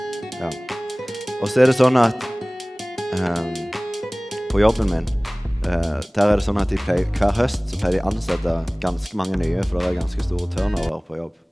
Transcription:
Already playing: steel-string acoustic guitar G#4
0.13 closed hi-hat
0.22 steel-string acoustic guitar F#4
0.32 steel-string acoustic guitar F4, closed hi-hat
0.52 closed hi-hat
0.70 steel-string acoustic guitar G#4, clap
0.90 closed hi-hat
0.99 steel-string acoustic guitar B4
1.08 steel-string acoustic guitar A#4, closed hi-hat
1.15 closed hi-hat
1.21 closed hi-hat
1.27 steel-string acoustic guitar G#4, closed hi-hat
1.46 steel-string acoustic guitar G#4, closed hi-hat
1.65 steel-string acoustic guitar F#4, closed hi-hat
1.72 closed hi-hat
1.78 closed hi-hat
1.84 closed hi-hat
2.03 steel-string acoustic guitar F#4, closed hi-hat
2.22 steel-string acoustic guitar G#4, clap, closed hi-hat
2.41 steel-string acoustic guitar F#4
2.60 closed hi-hat
2.79 steel-string acoustic guitar F4, closed hi-hat
2.98 steel-string acoustic guitar G#4, closed hi-hat
3.17 closed hi-hat
3.26 steel-string acoustic guitar F#4, cross-stick
3.36 steel-string acoustic guitar F4, closed hi-hat
3.55 closed hi-hat
3.74 steel-string acoustic guitar G#4, clap
3.94 closed hi-hat
4.03 steel-string acoustic guitar B4
4.12 steel-string acoustic guitar A#4, closed hi-hat
4.31 steel-string acoustic guitar G#4, closed hi-hat
4.50 808-style bass D#1, kick, closed hi-hat
4.69 closed hi-hat
4.75 808-style bass D#1, kick, closed hi-hat
4.82 closed hi-hat
4.88 closed hi-hat
5.07 808-style bass D#1, kick, closed hi-hat
5.26 clap, closed hi-hat
5.45 808-style bass D#1, kick
5.64 808-style bass D#2, kick, closed hi-hat
5.83 closed hi-hat
6.02 closed hi-hat
6.21 closed hi-hat
6.30 808-style bass C#2, kick
6.40 closed hi-hat
6.49 808-style bass F2
6.59 808-style bass C#2, kick, closed hi-hat
6.78 clap
6.87 808-style bass C#3
6.97 808-style bass G#2, kick, closed hi-hat
7.16 808-style bass C#2, kick, closed hi-hat
7.22 closed hi-hat
7.29 closed hi-hat
7.35 closed hi-hat
7.54 808-style bass G#1, kick, closed hi-hat
7.73 808-style bass G#2, closed hi-hat
7.79 808-style bass G#1, kick, closed hi-hat
7.86 closed hi-hat
7.92 closed hi-hat
8.01 808-style bass B1
8.11 808-style bass G#1, kick, closed hi-hat
8.29 clap, closed hi-hat
8.49 808-style bass G#1, kick
8.68 808-style bass G#1, kick, closed hi-hat
8.87 closed hi-hat
9.06 closed hi-hat
9.25 closed hi-hat
9.34 808-style bass A#2, kick, cross-stick
9.43 closed hi-hat
9.63 808-style bass C#2, kick, closed hi-hat
9.82 clap
10.01 808-style bass A#1, kick, closed hi-hat
10.19 808-style bass F2, kick, closed hi-hat
10.39 closed hi-hat
10.58 808-style bass D#1, steel-string acoustic guitar D#4, kick, closed hi-hat
10.77 steel-string acoustic guitar F4, closed hi-hat
10.83 808-style bass D#1, kick, closed hi-hat

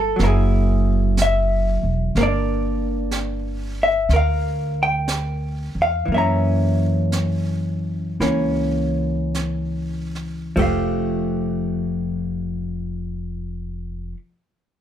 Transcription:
Already playing: upright bass G1, hollow-body jazz guitar G3 A#3 F4 A4
0.16 upright bass F#1, hollow-body jazz guitar F#3 A#3, brush sweep, snare
0.23 hollow-body jazz guitar E4 G#4 A#4
1.17 brush sweep, snare, hi-hat pedal
1.22 hollow-body jazz guitar E5
1.83 upright bass E1
2.15 upright bass G1, hollow-body jazz guitar A#3, brush sweep, snare
2.21 hollow-body jazz guitar D4 A#4 D5
3.11 brush sweep, snare, hi-hat pedal
3.83 hollow-body jazz guitar E5
4.09 upright bass D2, brush sweep, snare
4.13 hollow-body jazz guitar A#4 F5
4.83 hollow-body jazz guitar G5
5.08 brush sweep, snare, hi-hat pedal
5.75 upright bass E2
5.82 hollow-body jazz guitar F5
6.05 upright bass F#2, hollow-body jazz guitar E3, brush sweep
6.12 hollow-body jazz guitar A#3 E5
6.16 hollow-body jazz guitar C#4 A#5
7.12 brush sweep, snare, hi-hat pedal
8.20 upright bass C#2, hollow-body jazz guitar E3 A#3 C#4, brush sweep, snare
9.35 brush sweep, snare, hi-hat pedal
10.15 snare
10.56 upright bass F1, hollow-body jazz guitar F3 A3 G4, kick, ride
10.62 hollow-body jazz guitar F5

